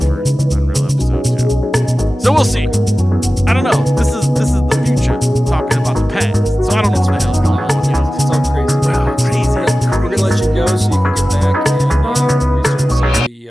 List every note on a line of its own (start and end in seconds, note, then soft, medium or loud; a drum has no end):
0.00 0.10 C#2 medium
0.00 0.36 E3 medium
0.00 0.98 G#3 medium
0.00 0.36 B3 medium
0.00 0.36 C#4 medium
0.00 0.99 D#4 medium
0.00 1.00 E4 medium
0.00 0.36 G#4 medium
0.00 0.98 B4 medium
0.00 1.01 B4 medium
0.00 0.36 D#5 medium
0.00 0.99 D#6 medium
0.00 shaker soft
0.25 0.35 C#3 medium
0.25 shaker medium
0.39 0.47 C#3 medium
0.39 0.72 E3 medium
0.39 0.72 B3 medium
0.39 0.73 C#4 medium
0.39 0.73 D#5 medium
0.39 0.73 A#5 medium
0.39 shaker soft
0.50 0.68 C#2 medium
0.50 shaker soft
0.75 0.85 C#3 medium
0.75 0.96 E3 medium
0.75 0.96 B3 medium
0.75 0.96 C#4 medium
0.75 0.96 D#4 medium
0.75 0.97 G#4 medium
0.75 shaker medium
0.89 0.96 C#3 medium
0.89 shaker soft
0.99 1.14 B1 medium
0.99 1.48 F#3 medium
0.99 1.48 C#4 medium
0.99 1.49 D#4 medium
0.99 1.98 G#4 medium
0.99 1.50 G#4 medium
0.99 1.98 D#5 medium
0.99 1.98 C#6 medium
0.99 shaker soft
1.13 1.60 F#3 medium
1.13 1.60 B3 medium
1.13 1.60 C#4 medium
1.13 1.60 D#4 medium
1.13 1.60 G#4 medium
1.13 muted fingered electric bass stroke soft
1.25 1.34 B2 medium
1.25 shaker medium
1.39 1.46 B2 medium
1.39 shaker soft
1.49 1.59 B1 medium
1.49 1.96 F#3 medium
1.49 1.98 C#4 medium
1.49 1.99 D#4 medium
1.49 2.00 G#4 medium
1.49 shaker soft
1.63 1.75 F#3 medium
1.63 1.75 B3 medium
1.63 1.75 C#4 medium
1.63 1.75 D#4 medium
1.63 1.75 G#4 medium
1.74 1.84 B2 medium
1.74 cross-stick medium
1.74 shaker medium
1.88 1.96 B2 medium
1.88 shaker soft
1.97 2.09 G#1 medium
1.97 2.97 F#3 medium
1.97 2.34 F#3 medium
1.97 2.98 B3 medium
1.97 2.34 B3 medium
1.97 2.34 D#4 medium
1.97 2.99 D#4 medium
1.97 2.34 G#4 loud
1.97 2.34 A#4 medium
1.97 2.97 A#4 medium
1.97 2.99 A#4 medium
1.97 2.97 F#5 medium
1.97 shaker soft
2.23 2.33 G#2 medium
2.23 shaker medium
2.37 2.45 G#2 medium
2.37 2.71 F#3 medium
2.37 2.71 B3 medium
2.37 2.71 D#4 medium
2.37 2.71 A#4 medium
2.37 shaker soft
2.48 2.67 G#1 medium
2.48 shaker soft
2.73 2.83 G#2 medium
2.73 2.95 F#3 medium
2.73 2.95 A#3 medium
2.73 2.95 B3 medium
2.73 2.95 D#4 medium
2.73 2.95 G#4 medium
2.73 shaker medium
2.87 2.95 G#2 medium
2.87 shaker soft
2.97 3.16 F#2 medium
2.97 3.46 E3 medium
2.97 4.95 B3 medium
2.97 3.47 B3 medium
2.97 3.48 C#4 medium
2.97 3.48 F#4 medium
2.97 3.72 F#5 medium
2.97 3.72 E6 medium
2.97 shaker soft
3.12 3.58 F#3 medium
3.12 3.58 B3 medium
3.12 3.58 C#4 medium
3.12 3.58 E4 medium
3.12 3.58 G#4 medium
3.23 3.33 F#1 medium
3.23 shaker medium
3.37 3.45 F#1 medium
3.37 shaker soft
3.47 3.57 F#2 medium
3.47 3.72 E3 medium
3.47 3.73 B3 medium
3.47 3.72 C#4 medium
3.47 3.71 F#4 medium
3.47 shaker soft
3.61 3.71 F#3 medium
3.61 3.71 B3 medium
3.61 3.71 C#4 medium
3.61 3.71 E4 medium
3.61 3.71 G#4 medium
3.71 3.82 C#3 medium
3.71 4.95 E3 medium
3.71 4.96 B3 medium
3.71 4.96 D#4 medium
3.71 4.96 G#4 medium
3.71 4.95 D#6 medium
3.71 cross-stick medium
3.71 shaker medium
3.86 3.94 C#3 medium
3.86 shaker soft
3.97 4.07 C#2 medium
3.97 4.32 E3 medium
3.97 4.33 B3 medium
3.97 4.33 C#4 medium
3.97 4.33 D#4 medium
3.97 4.33 G#4 medium
3.97 shaker soft
4.22 4.32 C#3 medium
4.22 shaker medium
4.36 4.44 C#3 medium
4.36 4.69 E3 medium
4.36 4.69 B3 medium
4.36 4.69 C#4 medium
4.36 4.69 D#4 medium
4.36 4.69 A#4 medium
4.36 shaker soft
4.47 4.65 C#2 medium
4.47 shaker soft
4.71 4.81 C#3 medium
4.71 4.93 E3 medium
4.71 4.93 B3 medium
4.71 4.93 C#4 medium
4.71 4.93 D#4 medium
4.71 4.93 G#4 medium
4.71 cross-stick medium
4.71 shaker medium
4.85 4.98 C#3 medium
4.85 shaker soft
4.96 5.10 B1 medium
4.96 5.45 F#3 medium
4.96 5.45 C#4 medium
4.96 5.46 D#4 medium
4.96 5.95 G#4 medium
4.96 5.46 G#4 medium
4.96 5.95 D#5 medium
4.96 5.95 C#6 medium
4.96 shaker soft
5.10 5.56 F#3 medium
5.10 5.56 B3 medium
5.10 5.57 C#4 medium
5.10 5.57 D#4 medium
5.10 5.57 G#4 medium
5.10 muted fingered electric bass stroke soft
5.21 5.31 B2 medium
5.21 shaker medium
5.35 5.43 B2 medium
5.35 shaker soft
5.45 5.56 B1 medium
5.45 5.94 F#3 medium
5.45 5.95 C#4 medium
5.45 5.95 D#4 medium
5.45 5.96 G#4 medium
5.45 shaker soft
5.59 5.71 F#3 medium
5.59 5.72 B3 medium
5.59 5.72 C#4 medium
5.59 5.72 D#4 medium
5.59 5.72 G#4 medium
5.71 5.81 B2 medium
5.71 cross-stick medium
5.71 shaker medium
5.85 5.92 B2 medium
5.85 shaker soft
5.95 6.05 G#1 medium
5.95 6.20 F#3 medium
5.95 6.31 F#3 medium
5.95 6.31 B3 medium
5.95 6.20 B3 medium
5.95 6.31 D#4 medium
5.95 6.20 D#4 medium
5.95 6.31 G#4 loud
5.95 6.31 A#4 medium
5.95 6.94 A#4 medium
5.95 6.18 A#4 medium
5.95 7.68 F#5 medium
5.95 shaker soft
6.19 6.30 G#2 medium
6.19 6.94 B3 soft
6.19 6.95 D#4 soft
6.19 6.94 A#4 medium
6.19 shaker medium
6.34 6.42 G#2 medium
6.34 6.67 F#3 medium
6.34 6.67 B3 medium
6.34 6.68 D#4 medium
6.34 6.68 A#4 medium
6.34 shaker soft
6.45 6.63 G#1 medium
6.45 shaker soft
6.59 6.76 F#4 medium
6.69 6.80 G#2 medium
6.69 6.91 F#3 medium
6.69 6.91 A#3 medium
6.69 6.91 B3 medium
6.69 6.91 D#4 medium
6.69 6.92 G#4 medium
6.69 shaker medium
6.84 6.92 G#2 medium
6.84 shaker soft
6.94 7.13 F#2 medium
6.94 7.42 E3 medium
6.94 7.44 B3 medium
6.94 8.91 B3 medium
6.94 7.45 C#4 medium
6.94 7.45 F#4 medium
6.94 7.69 E6 medium
6.94 shaker soft
7.08 7.55 F#3 medium
7.08 7.55 B3 medium
7.08 7.55 C#4 medium
7.08 7.55 E4 medium
7.08 7.55 G#4 medium
7.19 7.29 F#1 medium
7.19 shaker medium
7.33 7.41 F#1 medium
7.33 7.40 D#4 medium
7.33 shaker soft
7.44 7.54 F#2 medium
7.44 7.69 E3 medium
7.44 7.69 B3 medium
7.44 7.69 C#4 medium
7.44 7.53 D#4 medium
7.44 7.68 F#4 medium
7.44 shaker soft
7.58 7.68 F#3 medium
7.58 7.68 B3 medium
7.58 7.68 C#4 medium
7.58 7.68 E4 medium
7.58 7.68 G#4 medium
7.69 7.79 C#3 medium
7.69 8.19 E3 medium
7.69 8.20 B3 medium
7.69 8.19 D#4 medium
7.69 8.18 G#4 medium
7.69 8.92 D#6 medium
7.69 cross-stick medium
7.69 shaker medium
7.83 7.91 C#3 medium
7.83 shaker soft
7.94 8.04 C#2 medium
7.94 8.29 E3 medium
7.94 8.29 B3 medium
7.94 8.29 C#4 medium
7.94 8.29 D#4 medium
7.94 8.29 G#4 medium
7.94 shaker soft
8.18 8.28 C#3 medium
8.18 8.93 B3 soft
8.18 8.93 D#4 soft
8.18 8.93 G#4 medium
8.18 shaker medium
8.32 8.40 C#3 medium
8.32 8.66 E3 medium
8.32 8.66 B3 medium
8.32 8.66 C#4 medium
8.32 8.66 D#4 medium
8.32 8.66 A#4 medium
8.32 shaker soft
8.44 8.62 C#2 medium
8.44 shaker soft
8.57 8.98 G#4 medium
8.68 8.78 C#3 medium
8.68 8.90 E3 medium
8.68 8.90 B3 medium
8.68 8.90 C#4 medium
8.68 8.90 D#4 medium
8.68 8.90 G#4 medium
8.68 shaker medium
8.82 8.90 C#3 medium
8.82 shaker soft
8.93 9.06 B1 medium
8.93 9.41 F#3 medium
8.93 9.42 C#4 medium
8.93 9.42 D#4 medium
8.93 9.92 G#4 medium
8.93 9.43 G#4 medium
8.93 9.92 D#5 medium
8.93 9.92 C#6 medium
8.93 shaker soft
9.07 9.53 F#3 medium
9.07 9.53 B3 medium
9.07 9.53 C#4 medium
9.07 9.53 D#4 medium
9.07 9.54 G#4 medium
9.07 muted fingered electric bass stroke soft
9.18 9.28 B2 medium
9.18 shaker medium
9.32 9.40 B2 medium
9.32 shaker soft
9.42 9.52 B1 medium
9.42 9.90 F#3 medium
9.42 9.92 C#4 medium
9.42 9.93 D#4 medium
9.42 9.93 G#4 medium
9.42 shaker soft
9.56 9.68 F#3 medium
9.56 9.68 B3 medium
9.56 9.68 C#4 medium
9.56 9.68 D#4 medium
9.56 9.69 G#4 medium
9.67 9.77 B2 medium
9.67 cross-stick medium
9.67 shaker medium
9.81 9.89 B2 medium
9.81 shaker soft
9.91 10.02 G#1 medium
9.91 10.91 F#3 medium
9.91 10.27 F#3 medium
9.91 10.28 B3 medium
9.91 10.90 B3 medium
9.91 10.28 D#4 medium
9.91 10.92 D#4 medium
9.91 10.28 G#4 loud
9.91 10.28 A#4 medium
9.91 10.91 A#4 medium
9.91 10.93 A#4 medium
9.91 11.64 F#5 medium
9.91 shaker soft
10.17 10.27 G#2 medium
10.17 shaker medium
10.30 10.38 G#2 medium
10.30 10.64 F#3 medium
10.30 10.64 B3 medium
10.30 10.64 D#4 medium
10.30 10.64 A#4 medium
10.30 shaker soft
10.42 10.60 G#1 medium
10.42 shaker soft
10.56 10.73 F#4 medium
10.67 10.76 G#2 medium
10.67 10.88 F#3 medium
10.67 10.88 A#3 medium
10.67 10.88 B3 medium
10.67 10.88 D#4 medium
10.67 10.88 G#4 medium
10.67 shaker medium
10.80 10.88 G#2 medium
10.80 shaker soft
10.91 11.10 F#2 medium
10.91 11.40 C#4 medium
10.91 11.41 E4 medium
10.91 12.88 B4 medium
10.91 11.42 B4 medium
10.91 11.65 E6 medium
10.91 shaker soft
11.05 11.51 F#3 medium
11.05 11.52 B3 medium
11.05 11.52 C#4 medium
11.05 11.52 E4 medium
11.05 11.52 G#4 medium
11.16 11.26 F#1 medium
11.16 shaker medium
11.30 11.38 F#1 medium
11.30 shaker soft
11.40 11.51 F#2 medium
11.40 11.66 C#4 medium
11.40 11.65 E4 medium
11.40 11.64 B4 medium
11.40 shaker soft
11.54 11.64 F#3 medium
11.54 11.64 B3 medium
11.54 11.64 C#4 medium
11.54 11.72 D#4 medium
11.54 11.65 E4 medium
11.54 11.65 G#4 medium
11.66 11.76 C#3 medium
11.66 12.89 G#3 medium
11.66 12.17 D#4 medium
11.66 12.15 E4 medium
11.66 12.14 B4 medium
11.66 13.27 D#6 medium
11.66 cross-stick medium
11.66 shaker medium
11.80 11.87 C#3 medium
11.80 shaker soft
11.90 12.00 C#2 medium
11.90 12.26 E3 medium
11.90 12.26 B3 medium
11.90 12.26 C#4 medium
11.90 12.26 G#4 loud
11.90 12.26 D#5 medium
11.90 shaker soft
12.05 12.54 B3 medium
12.15 12.25 C#3 medium
12.15 12.89 D#4 soft
12.15 12.90 E4 medium
12.15 12.91 B4 medium
12.15 shaker medium
12.29 12.37 C#3 loud
12.29 12.62 E3 medium
12.29 12.62 B3 medium
12.29 12.62 C#4 medium
12.29 12.62 D#5 medium
12.29 12.63 A#5 medium
12.29 shaker soft
12.40 12.59 C#2 medium
12.40 shaker soft
12.64 12.75 C#3 medium
12.64 12.86 E3 medium
12.64 12.86 B3 medium
12.64 12.86 C#4 medium
12.64 12.86 D#4 medium
12.64 12.86 G#4 medium
12.64 cross-stick medium
12.64 shaker medium
12.79 12.87 C#3 medium
12.79 shaker soft
12.89 13.16 B1 medium
12.89 13.27 G#3 medium
12.89 13.27 D#4 medium
12.89 13.27 F#4 medium
12.89 13.27 C#5 medium
12.89 13.27 G#5 medium
12.89 reverse cymbal medium
12.89 shaker soft
13.03 13.12 F#3 medium
13.03 13.12 B3 medium
13.03 13.12 C#4 medium
13.03 13.12 D#4 medium
13.03 13.13 G#4 loud
13.14 13.24 B2 medium
13.14 13.27 F#3 medium
13.14 13.27 B3 medium
13.14 13.27 C#4 medium
13.14 13.27 D#4 medium
13.14 13.27 G#4 medium
13.14 shaker medium